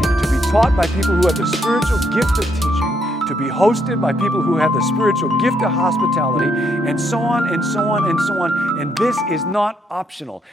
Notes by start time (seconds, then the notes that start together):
0.00 D2 D3 F3 A3 D4 E4 D6 G6, kick, closed hi-hat
0.05 F4
0.23 D2, kick, open hi-hat
0.43 B5, closed hi-hat
0.63 D2, kick
0.83 snare, closed hi-hat
1.03 F6, closed hi-hat
1.23 closed hi-hat
1.29 closed hi-hat
1.36 closed hi-hat
1.42 E6
1.53 snare
1.62 A5 D6, closed hi-hat
1.82 D2 F6, kick, open hi-hat
2.02 closed hi-hat
2.13 F6
2.22 D2 B5, kick, closed hi-hat
2.29 E6, closed hi-hat
2.35 closed hi-hat
2.42 snare, closed hi-hat
2.62 D6, closed hi-hat
2.81 A5 C6
3.01 B5
3.21 C3 E3 A3 C4 E6
4.21 D6
4.60 C6
4.80 A5
5.00 C6
5.31 C6
5.50 B5
5.60 A5
5.80 B5
5.99 C6
6.35 D3 D4
6.39 D3 F3 E4 F4 G6
7.39 F6
7.78 E6
7.98 D6
8.18 F6
8.48 F6
8.68 E6
8.98 D6
9.17 A5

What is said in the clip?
to be taught by people who have the spiritual gift of teaching, to be hosted by people who have the spiritual gift of hospitality, and so on and so on and so on. And this is not optional.